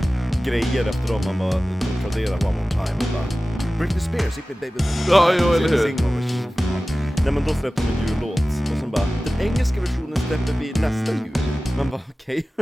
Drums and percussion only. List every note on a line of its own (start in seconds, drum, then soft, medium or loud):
0.03 kick medium
0.03 closed hi-hat medium
0.33 kick medium
0.33 closed hi-hat medium
0.62 snare loud
0.62 closed hi-hat medium
0.92 closed hi-hat medium
1.07 closed hi-hat medium
1.23 closed hi-hat medium
1.52 kick medium
1.52 closed hi-hat medium
1.81 snare medium
1.81 closed hi-hat medium
1.97 snare soft
2.12 closed hi-hat medium
2.26 closed hi-hat medium
2.41 kick medium
2.41 closed hi-hat medium
2.71 kick medium
2.71 closed hi-hat medium
2.86 closed hi-hat medium
3.00 snare loud
3.00 closed hi-hat medium
3.31 closed hi-hat medium
3.60 closed hi-hat medium
3.90 kick medium
3.90 closed hi-hat medium
4.20 kick loud
4.20 clap medium
4.79 kick loud
4.79 open hi-hat medium
4.79 crash loud
5.09 open hi-hat medium
5.39 kick loud
5.39 snare loud
5.39 open hi-hat medium
5.68 open hi-hat medium
5.98 kick loud
5.98 open hi-hat medium
6.29 open hi-hat medium
6.58 kick loud
6.58 snare loud
6.58 open hi-hat medium
6.88 open hi-hat medium
7.17 kick loud
7.17 open hi-hat medium
7.49 open hi-hat medium
7.78 kick loud
7.78 snare loud
7.78 open hi-hat medium
8.08 open hi-hat medium
8.37 kick loud
8.37 open hi-hat medium
8.66 open hi-hat medium
8.96 kick loud
8.96 snare loud
8.96 open hi-hat medium
9.26 snare soft
9.26 open hi-hat medium
9.56 kick loud
9.56 open hi-hat medium
9.86 open hi-hat medium
10.16 kick loud
10.16 snare loud
10.16 open hi-hat medium
10.47 open hi-hat medium
10.75 kick loud
10.75 open hi-hat medium
11.06 open hi-hat medium
11.35 kick loud
11.35 snare loud
11.35 open hi-hat medium
11.66 snare soft
11.66 open hi-hat medium